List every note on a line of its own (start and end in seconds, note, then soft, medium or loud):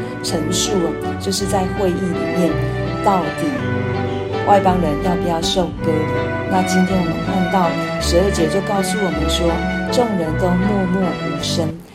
0.00 0.27 A2 medium
0.00 0.28 B2 medium
0.00 1.34 D4 medium
0.00 1.38 F#4 medium
0.00 0.45 F#4 soft
0.00 0.27 B4 medium
0.00 0.28 B4 medium
0.00 0.54 D5 soft
0.00 0.73 F#5 soft
0.00 0.83 D6 soft
0.11 0.36 D4 soft
0.19 1.28 A3 soft
0.27 0.58 A1 medium
0.27 1.02 A2 medium
0.27 1.40 A2 medium
0.27 1.00 A4 medium
0.27 1.03 A4 medium
0.37 1.19 D4 soft
0.46 0.64 F#4 soft
0.55 1.02 D5 soft
0.65 0.73 A3 soft
0.65 0.73 D4 medium
0.65 0.73 F#4 soft
0.65 1.10 F#4 soft
0.74 0.92 F#5 soft
0.84 1.93 D6 medium
0.93 1.40 F#5 soft
1.01 1.37 F#2 medium
1.01 1.11 A3 soft
1.01 1.11 D4 soft
1.01 1.36 F#4 medium
1.01 1.37 F#4 medium
1.01 1.11 F#4 soft
1.01 1.38 F#4 medium
1.01 1.64 D5 soft
1.12 1.40 F#4 soft
1.20 1.46 D4 soft
1.29 1.40 A3 soft
1.37 1.69 B1 medium
1.37 2.11 G2 medium
1.37 2.48 B2 medium
1.37 3.41 D4 medium
1.37 2.15 G4 medium
1.37 1.88 G4 medium
1.37 3.41 G4 medium
1.37 2.13 G4 medium
1.47 2.30 D4 soft
1.56 1.74 G4 soft
1.65 2.12 D5 soft
1.75 1.84 G3 medium
1.75 1.84 D4 medium
1.75 2.21 G4 medium
1.75 1.84 G4 soft
1.85 2.03 G5 soft
1.95 3.03 D6 medium
2.04 2.94 G5 soft
2.13 2.49 E3 medium
2.13 2.22 G3 medium
2.13 2.22 D4 soft
2.13 2.21 G4 medium
2.13 2.75 D5 medium
2.13 2.50 E5 medium
2.13 2.51 E5 medium
2.13 2.48 E5 medium
2.23 2.66 G4 soft
2.31 2.57 D4 medium
2.40 3.49 B3 soft
2.49 2.78 B1 medium
2.49 3.60 B2 medium
2.49 2.85 D3 medium
2.49 2.85 D5 medium
2.49 2.87 D5 medium
2.49 2.85 D5 medium
2.58 3.39 D4 medium
2.67 2.84 G4 medium
2.76 3.22 D5 medium
2.85 3.23 E3 medium
2.85 2.94 G3 medium
2.85 2.94 D4 medium
2.85 3.31 G4 medium
2.85 2.94 G4 medium
2.85 3.23 E5 medium
2.85 3.21 E5 medium
2.85 3.23 E5 medium
2.95 3.13 G5 medium
3.04 4.12 D6 medium
3.14 4.03 G5 medium
3.22 3.58 D3 medium
3.22 3.32 G3 medium
3.22 3.32 D4 medium
3.22 3.31 G4 medium
3.22 3.61 D5 medium
3.22 3.60 D5 medium
3.22 3.84 D5 medium
3.22 3.58 D5 medium
3.32 3.75 G4 medium
3.41 3.66 D4 medium
3.50 5.85 B3 medium
3.58 3.88 G1 medium
3.58 4.66 G2 medium
3.58 4.32 B2 medium
3.58 5.74 D4 medium
3.58 5.74 G4 medium
3.58 4.06 B4 medium
3.58 4.31 B4 loud
3.58 4.06 B4 medium
3.67 4.49 D4 medium
3.76 3.94 G4 medium
3.85 4.30 D5 medium
3.94 4.04 G3 medium
3.94 4.04 D4 medium
3.94 4.02 G4 medium
3.94 4.39 G4 medium
4.04 4.21 G5 medium
4.13 5.21 D6 medium
4.31 4.67 A2 medium
4.31 4.41 G3 medium
4.31 4.41 D4 medium
4.31 4.40 G4 medium
4.31 4.65 A4 medium
4.31 4.67 A4 medium
4.31 4.65 A4 medium
4.31 4.93 D5 medium
4.40 4.83 G4 medium
4.50 4.75 D4 medium
4.58 5.68 D3 medium
4.66 4.97 G1 medium
4.66 5.76 G2 medium
4.66 5.42 G2 medium
4.66 5.39 G4 medium
4.66 5.42 G4 medium
4.66 5.40 G4 medium
4.76 5.59 D4 medium
4.84 5.02 G4 medium
4.94 5.40 D5 medium
5.03 5.12 G3 medium
5.03 5.12 D4 medium
5.03 5.49 G4 medium
5.03 5.12 G4 medium
5.13 5.31 G5 medium
5.23 6.34 D6 medium
5.32 8.01 G5 medium
5.41 5.50 G3 medium
5.41 5.50 D4 medium
5.41 5.50 G4 medium
5.41 6.04 D5 medium
5.50 8.01 G4 medium
5.60 6.91 D4 medium
5.69 5.79 D3 medium
5.77 6.08 G1 medium
5.77 6.91 G2 medium
5.77 6.49 B2 medium
5.77 6.49 B4 medium
5.77 6.50 B4 medium
5.77 6.57 B4 medium
5.87 6.71 B3 medium
5.96 6.62 E4 medium
6.05 6.91 D5 medium
6.14 6.23 G3 medium
6.14 6.28 D4 medium
6.14 6.24 D4 medium
6.14 6.28 E4 medium
6.14 6.24 E4 medium
6.14 6.52 B4 medium
6.25 6.43 E5 medium
6.35 6.91 D6 medium
6.44 7.36 E5 medium
6.53 6.90 F#3 loud
6.53 6.62 G3 medium
6.53 6.66 D4 medium
6.53 6.62 D4 medium
6.53 6.66 E4 medium
6.53 6.62 E4 medium
6.53 6.91 B4 medium
6.53 6.89 F#5 loud
6.53 6.91 F#5 loud
6.53 6.89 F#5 loud
6.63 7.07 E4 medium
6.72 6.91 B3 medium
6.81 6.91 D3 medium
6.89 7.20 A1 medium
6.89 8.02 A2 medium
6.89 7.26 E3 medium
6.89 7.26 E5 medium
6.89 7.28 E5 medium
6.89 7.25 E5 medium
6.99 7.81 A3 medium
7.08 7.72 E4 medium
7.17 8.02 C#5 medium
7.26 7.64 F#3 medium
7.26 7.35 G3 medium
7.26 7.40 C#4 medium
7.26 7.35 C#4 medium
7.26 7.40 E4 medium
7.26 7.35 E4 medium
7.26 7.63 A4 medium
7.26 7.64 F#5 loud
7.26 7.63 F#5 loud
7.26 7.65 F#5 medium
7.37 7.54 E5 medium
7.46 8.02 C#6 medium
7.55 8.02 E5 medium
7.63 8.00 E3 medium
7.63 7.72 G3 medium
7.63 7.72 C#4 medium
7.63 7.77 C#4 medium
7.63 7.72 E4 medium
7.63 7.77 E4 medium
7.63 8.26 A4 medium
7.63 8.03 E5 medium
7.63 8.02 E5 medium
7.63 8.00 E5 loud
7.73 8.01 E4 medium
7.82 8.08 A3 medium
7.91 8.01 E3 medium
7.99 8.30 D2 medium
7.99 8.75 D3 medium
7.99 9.14 D3 medium
7.99 8.73 D5 loud
7.99 8.76 D5 medium
7.99 8.77 D5 medium
8.09 8.93 A3 medium
8.18 8.36 F#4 medium
8.27 8.75 A4 medium
8.37 8.46 F#3 medium
8.37 8.45 A3 medium
8.37 8.51 A3 medium
8.37 8.45 F#4 medium
8.37 8.84 F#4 medium
8.37 8.51 F#4 medium
8.47 8.65 F#5 medium
8.56 9.68 A5 medium
8.66 9.13 F#5 medium
8.75 9.11 F#3 medium
8.75 8.84 F#3 medium
8.75 8.84 A3 medium
8.75 8.90 A3 medium
8.75 8.83 F#4 medium
8.75 8.90 F#4 medium
8.75 9.38 A4 medium
8.75 9.14 F#5 medium
8.75 9.11 F#5 loud
8.75 9.11 F#5 medium
8.85 9.13 F#4 medium
8.95 9.20 A3 medium
9.03 9.13 D4 medium
9.11 9.42 C#2 medium
9.11 10.26 C#3 medium
9.11 9.48 E3 medium
9.11 9.48 E5 loud
9.11 9.50 E5 medium
9.11 9.48 E5 medium
9.21 10.06 A3 medium
9.30 9.48 E4 medium
9.39 9.87 A4 medium
9.48 9.57 E3 medium
9.48 9.88 F#3 medium
9.48 9.57 A3 medium
9.48 9.63 A3 medium
9.48 9.97 E4 medium
9.48 9.63 E4 medium
9.48 9.56 A4 medium
9.48 9.90 F#5 medium
9.48 9.88 F#5 loud
9.48 9.89 F#5 medium
9.59 9.78 E5 medium
9.69 10.26 A5 medium
9.79 10.26 E5 medium
9.87 10.24 A2 medium
9.87 9.97 E3 medium
9.87 10.00 A3 medium
9.87 9.96 A3 medium
9.87 10.00 E4 medium
9.87 10.24 A4 medium
9.87 10.26 A4 medium
9.87 9.96 A4 medium
9.87 10.26 A4 medium
9.87 10.24 A4 medium
9.98 10.26 E4 medium
10.07 10.26 A3 medium
10.16 10.26 C#4 medium
10.24 10.55 B1 medium
10.24 11.00 B2 medium
10.24 11.41 B2 medium
10.24 11.04 B4 medium
10.24 11.01 B4 medium
10.34 11.19 B3 medium
10.44 11.10 D4 medium
10.53 11.40 F#4 medium
10.62 10.70 D3 medium
10.62 10.76 F#3 medium
10.62 10.70 B3 medium
10.62 10.77 D4 medium
10.62 10.70 F#4 medium
10.62 11.01 B4 medium
10.73 10.91 D5 medium
10.83 11.40 F#5 medium
10.92 11.71 D5 medium
11.02 11.10 D3 medium
11.02 11.38 E3 medium
11.02 11.16 F#3 medium
11.02 11.10 B3 medium
11.02 11.16 D4 medium
11.02 11.10 F#4 medium
11.02 11.71 B4 medium
11.02 11.38 E5 medium
11.02 11.39 E5 medium
11.02 11.38 E5 medium
11.11 11.56 D4 soft
11.20 11.46 B3 soft
11.29 11.40 F#3 soft
11.38 11.69 G1 medium
11.38 11.71 G2 medium
11.38 11.71 D3 medium
11.38 11.71 D5 medium
11.47 11.71 B3 soft
11.57 11.71 D4 soft
11.67 11.71 G4 soft